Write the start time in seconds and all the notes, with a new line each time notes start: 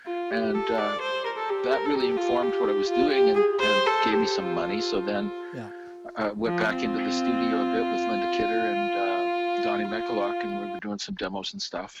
0.06 F4
0.30 G4
0.55 A4
0.78 D5
1.02 C5
1.25 A#4
1.37 A4
1.50 G4
1.73 A#4
1.85 A4
1.95 G4
2.17 F4
2.42 G4
2.88 F4
3.11 G4
3.35 G#4
3.60 C5
3.86 A4
4.13 G4
4.42 F4
6.46 F3
6.70 C4 F4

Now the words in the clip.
and. Uh, that really informed what I was doing and, and gave me some money. So then Yeah. I went back into the studio a bit with Linda Kidder and uh, Donnie Mekalock, and we were doing some demos and stuff.